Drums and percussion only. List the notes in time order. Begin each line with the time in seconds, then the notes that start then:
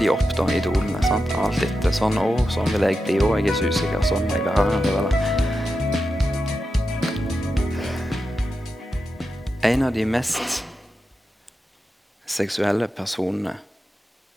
0.07 closed hi-hat
0.20 kick, closed hi-hat, tambourine
0.34 closed hi-hat
0.48 snare, tambourine
0.75 kick, closed hi-hat, tambourine
0.88 closed hi-hat
1.02 kick, closed hi-hat, tambourine
1.16 closed hi-hat
1.29 closed hi-hat, tambourine
1.43 closed hi-hat
1.56 snare, tambourine
1.84 kick, closed hi-hat, tambourine
1.98 closed hi-hat
2.12 closed hi-hat, tambourine
2.38 kick, closed hi-hat, tambourine
2.51 closed hi-hat
2.66 snare, tambourine
2.79 closed hi-hat
2.93 closed hi-hat, tambourine
3.07 closed hi-hat
3.20 kick, closed hi-hat, tambourine
3.48 closed hi-hat, tambourine
3.61 closed hi-hat
3.75 snare, tambourine
4.02 kick, closed hi-hat, tambourine
4.16 closed hi-hat
4.29 closed hi-hat
4.56 kick, closed hi-hat, tambourine
4.70 snare, closed hi-hat
4.84 snare, tambourine
5.11 kick, open hi-hat, tambourine
5.25 closed hi-hat
5.38 kick, closed hi-hat, tambourine
5.53 closed hi-hat
5.65 closed hi-hat, tambourine
5.80 closed hi-hat
5.92 snare, tambourine
6.20 kick, closed hi-hat, tambourine
6.33 closed hi-hat
6.46 closed hi-hat, tambourine
6.74 kick, closed hi-hat, tambourine
6.88 closed hi-hat
7.02 snare, tambourine
7.30 closed hi-hat, tambourine
7.43 closed hi-hat
7.57 kick, closed hi-hat
7.70 closed hi-hat
7.84 closed hi-hat
7.98 closed hi-hat
8.12 snare
8.39 kick, closed hi-hat
8.52 closed hi-hat
8.66 closed hi-hat
8.93 kick, closed hi-hat
9.06 closed hi-hat
9.20 snare
9.33 closed hi-hat
9.47 kick, closed hi-hat
9.60 closed hi-hat
9.74 kick, closed hi-hat
10.01 closed hi-hat
10.15 closed hi-hat
10.29 snare
10.56 kick, closed hi-hat
10.69 closed hi-hat
10.83 closed hi-hat
11.10 kick, closed hi-hat
11.24 closed hi-hat
11.66 snare
11.80 snare